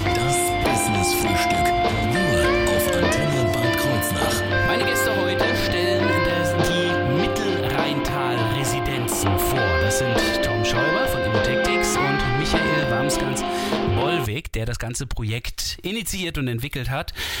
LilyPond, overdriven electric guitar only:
\new Staff \with { instrumentName = "Overdriven electric guitar" } { \time 4/4 \key f \lydian \tempo 4 = 101 <f c' d' a'>8 <c' d' a'>4. <f c' d' a'>4 <f c' d' a'>4 | <f c' d' a'>8 <c' d' a'>4. <f c' d' a'>4 <f c' d' a'>4 | <g, d f c' d' g'>2 <f c' d' g'>4 <f c' d' g'>4 | <g, d f c' d' g'>8 <f c' d' g'>4. <f c' d' g'>4 <f c' d' g'>4 |
<f aes c' f' g'>8 <c' f' g'>4. <aes c' f' g'>4 <aes c' f' g'>4 | <f aes c' f' g'>2 <aes c' f' g'>4 <aes c' f' g'>4 | }